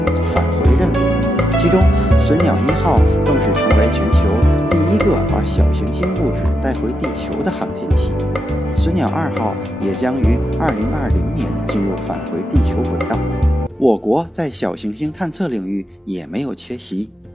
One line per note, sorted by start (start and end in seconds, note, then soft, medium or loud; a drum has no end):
0.00 0.61 D3 medium
0.00 0.22 E3 medium
0.00 0.63 G#3 medium
0.00 0.23 B3 medium
0.00 4.38 B3 medium
0.00 0.22 D4 medium
0.00 0.60 D4 medium
0.00 0.61 E4 medium
0.00 0.61 F#4 medium
0.00 0.21 G#4 medium
0.00 0.61 G#4 medium
0.00 0.61 B4 medium
0.00 0.62 B4 medium
0.06 0.30 E2 medium
0.06 cross-stick medium
0.06 closed hi-hat soft
0.06 shaker medium
0.06 shaker soft
0.22 0.66 B3 medium
0.22 0.65 D4 medium
0.22 0.65 G#4 medium
0.22 shaker soft
0.22 shaker medium
0.35 0.59 E2 medium
0.35 cross-stick medium
0.35 closed hi-hat loud
0.35 shaker medium
0.52 shaker medium
0.63 1.24 A1 loud
0.63 0.92 A2 medium
0.63 2.95 C#3 medium
0.63 2.95 G3 medium
0.63 0.93 G3 medium
0.63 2.06 C#4 medium
0.63 0.94 C#4 medium
0.63 2.07 F#4 medium
0.63 2.08 G4 medium
0.63 2.95 F#5 loud
0.63 kick loud
0.63 closed hi-hat medium
0.63 shaker medium
0.67 0.94 F#4 medium
0.67 2.08 B4 loud
0.81 shaker medium
0.81 shaker soft
0.93 1.39 A2 medium
0.93 1.38 G3 medium
0.93 1.38 C#4 medium
0.93 1.37 F#4 medium
0.93 1.54 C#5 loud
0.93 closed hi-hat medium
0.93 shaker medium
0.96 shaker medium
1.10 shaker soft
1.12 shaker soft
1.23 closed hi-hat medium
1.23 shaker medium
1.38 1.72 A1 medium
1.38 1.80 A2 medium
1.38 1.81 G3 medium
1.38 1.81 C#4 medium
1.38 1.81 F#4 medium
1.38 cross-stick medium
1.38 shaker medium
1.52 closed hi-hat medium
1.52 shaker medium
1.53 2.12 E5 loud
1.53 shaker medium
1.68 shaker soft
1.68 shaker medium
1.81 2.04 B1 medium
1.81 2.08 A2 medium
1.81 2.09 G3 medium
1.81 2.10 C#4 medium
1.81 2.10 F#4 medium
1.81 kick medium
1.81 closed hi-hat medium
1.81 shaker medium
1.97 shaker medium
1.97 shaker soft
2.09 2.55 A2 medium
2.09 2.34 A2 loud
2.09 2.55 G3 medium
2.09 2.96 C#4 soft
2.09 2.55 C#4 medium
2.09 2.97 F#4 soft
2.09 2.54 F#4 medium
2.09 2.97 G4 soft
2.09 2.98 B4 medium
2.09 2.70 C#5 medium
2.09 kick medium
2.09 closed hi-hat medium
2.09 shaker medium
2.26 shaker medium
2.26 shaker soft
2.39 2.62 F#2 medium
2.39 cross-stick medium
2.39 closed hi-hat soft
2.39 shaker soft
2.39 shaker medium
2.55 2.95 G3 soft
2.55 2.97 C#4 soft
2.55 2.97 F#4 medium
2.55 shaker medium
2.55 shaker soft
2.68 2.92 F#1 loud
2.68 3.28 A4 medium
2.68 cross-stick medium
2.68 closed hi-hat medium
2.68 shaker medium
2.84 shaker medium
2.95 3.56 G1 loud
2.95 4.41 E3 medium
2.95 3.25 G3 medium
2.95 4.41 A3 medium
2.95 3.26 B3 medium
2.95 4.38 D4 medium
2.95 4.39 E4 medium
2.95 3.26 E4 medium
2.95 4.41 G4 medium
2.95 4.40 A4 medium
2.95 kick loud
2.95 closed hi-hat medium
2.95 shaker medium
2.99 3.27 A4 medium
2.99 4.41 B4 medium
3.13 shaker soft
3.13 shaker medium
3.26 3.71 G3 medium
3.26 3.71 B3 medium
3.26 3.70 E4 medium
3.26 3.53 B4 medium
3.26 closed hi-hat medium
3.26 shaker medium
3.28 3.70 A4 medium
3.28 shaker medium
3.42 shaker medium
3.44 shaker soft
3.55 5.26 D5 medium
3.55 closed hi-hat medium
3.55 shaker medium
3.71 4.05 D2 medium
3.71 4.12 G3 medium
3.71 4.12 B3 medium
3.71 4.13 E4 medium
3.71 4.13 A4 medium
3.71 kick medium
3.71 cross-stick loud
3.71 shaker medium
3.84 closed hi-hat medium
3.84 shaker medium
3.85 shaker medium
3.99 shaker soft
3.99 shaker medium
4.13 4.36 E2 loud
4.13 4.42 G3 medium
4.13 4.42 B3 medium
4.13 4.43 E4 medium
4.13 4.43 A4 medium
4.13 kick medium
4.13 closed hi-hat medium
4.13 shaker medium
4.28 shaker medium
4.28 shaker soft
4.40 5.57 D3 medium
4.40 4.87 D3 medium
4.40 4.66 D3 medium
4.40 5.57 F#3 medium
4.40 4.87 F#3 medium
4.40 5.57 D4 medium
4.40 5.55 E4 medium
4.40 5.57 E4 medium
4.40 5.56 F#4 medium
4.40 5.57 A4 medium
4.40 kick medium
4.40 closed hi-hat medium
4.40 shaker medium
4.45 4.85 E4 medium
4.45 5.57 E5 medium
4.58 shaker medium
4.58 shaker soft
4.71 4.95 F#2 medium
4.71 cross-stick medium
4.71 closed hi-hat soft
4.71 shaker soft
4.71 shaker medium
4.86 5.28 F#3 soft
4.86 5.29 E4 medium
4.86 shaker soft
4.86 shaker medium
5.00 5.23 F#1 medium
5.00 cross-stick loud
5.00 closed hi-hat medium
5.00 shaker medium
5.16 shaker medium
5.28 5.52 C#2 medium
5.28 5.56 D3 medium
5.28 5.57 F#3 medium
5.28 5.58 C#4 medium
5.28 5.59 E4 medium
5.28 closed hi-hat medium
5.28 shaker medium
5.28 shaker soft
5.45 shaker soft
5.45 shaker medium
5.56 6.05 D2 loud
5.56 6.02 D3 medium
5.56 6.02 F#3 medium
5.56 6.02 A3 medium
5.56 7.85 D4 medium
5.56 6.01 D4 medium
5.56 7.86 F#4 medium
5.56 7.87 A4 medium
5.56 kick loud
5.56 closed hi-hat medium
5.61 7.88 D5 medium
5.87 closed hi-hat soft
6.02 6.32 D3 medium
6.02 6.32 F#3 medium
6.02 6.32 A3 medium
6.02 6.31 D4 medium
6.02 cross-stick medium
6.16 6.45 A1 medium
6.16 closed hi-hat medium
6.32 6.74 F#3 soft
6.32 6.74 A3 soft
6.32 6.74 D4 medium
6.45 7.57 C#2 medium
6.45 kick medium
6.45 closed hi-hat medium
6.74 7.03 D3 medium
6.74 7.02 F#3 medium
6.74 7.03 A3 medium
6.74 7.04 D4 medium
6.74 closed hi-hat medium
7.04 7.47 F#3 medium
7.04 7.47 A3 medium
7.04 7.46 D4 medium
7.04 cross-stick medium
7.04 closed hi-hat soft
7.32 closed hi-hat medium
7.48 7.91 D3 medium
7.48 7.89 F#3 medium
7.48 7.90 A3 medium
7.48 7.90 D4 medium
7.61 closed hi-hat medium
7.88 8.37 G1 loud
7.88 8.35 G2 medium
7.88 8.34 F#3 medium
7.88 8.34 B3 medium
7.88 10.18 D4 medium
7.88 8.33 D4 medium
7.88 10.19 F#4 medium
7.88 10.20 A4 medium
7.88 kick loud
7.88 closed hi-hat medium
7.93 10.20 B4 medium
8.20 closed hi-hat soft
8.35 8.65 G2 medium
8.35 8.65 F#3 medium
8.35 8.64 B3 medium
8.35 8.63 D4 medium
8.35 cross-stick medium
8.49 8.72 D2 medium
8.49 closed hi-hat medium
8.64 9.06 F#3 soft
8.64 9.06 B3 soft
8.64 9.07 D4 medium
8.78 9.90 G2 medium
8.78 kick medium
8.78 closed hi-hat medium
9.06 9.34 G2 medium
9.06 9.35 F#3 medium
9.06 9.35 B3 medium
9.06 9.36 D4 medium
9.06 closed hi-hat medium
9.35 9.81 G2 medium
9.35 9.81 F#3 medium
9.35 9.80 B3 medium
9.35 9.79 D4 medium
9.35 cross-stick medium
9.35 closed hi-hat soft
9.65 closed hi-hat medium
9.81 10.24 G2 medium
9.81 10.22 F#3 medium
9.81 10.23 B3 medium
9.81 10.23 D4 medium
9.94 closed hi-hat medium
10.21 10.70 B1 loud
10.21 10.67 B2 medium
10.21 10.67 F#3 medium
10.21 10.66 A3 medium
10.21 12.51 D4 medium
10.21 10.66 D4 medium
10.21 12.52 F#4 medium
10.21 12.52 A4 medium
10.21 kick medium
10.21 closed hi-hat medium
10.26 12.53 C#5 medium
10.53 closed hi-hat soft
10.67 10.97 B2 medium
10.67 10.97 F#3 medium
10.67 10.96 A3 medium
10.67 10.95 D4 medium
10.67 cross-stick medium
10.81 11.05 F#1 medium
10.81 closed hi-hat medium
10.96 11.38 F#3 soft
10.96 11.38 A3 medium
10.96 11.39 D4 medium
11.10 12.23 A1 medium
11.10 kick medium
11.10 closed hi-hat soft
11.38 11.66 B2 medium
11.38 11.67 F#3 medium
11.38 11.68 A3 medium
11.38 11.68 D4 medium
11.38 closed hi-hat medium
11.68 12.13 B2 medium
11.68 12.13 F#3 medium
11.68 12.12 A3 medium
11.68 12.11 D4 medium
11.68 cross-stick medium
11.68 closed hi-hat soft
11.98 closed hi-hat medium
12.13 12.56 B2 medium
12.13 12.54 F#3 medium
12.13 12.55 A3 medium
12.13 12.55 D4 medium
12.26 closed hi-hat medium
12.54 13.02 E2 medium
12.54 13.00 E3 medium
12.54 13.00 B3 medium
12.54 13.67 D4 medium
12.54 13.00 D4 medium
12.54 13.67 F#4 medium
12.54 12.99 G4 medium
12.54 13.67 G4 medium
12.54 kick loud
12.54 closed hi-hat medium
12.59 13.67 B4 medium
12.85 closed hi-hat medium
13.00 13.30 E3 medium
13.00 13.30 B3 medium
13.00 13.29 D4 medium
13.00 13.28 G4 medium
13.00 cross-stick medium
13.14 13.37 B1 medium
13.14 closed hi-hat medium
13.29 13.67 B3 soft
13.29 13.67 D4 medium
13.29 13.67 G4 medium
13.42 13.67 D2 loud
13.42 kick medium
13.42 closed hi-hat medium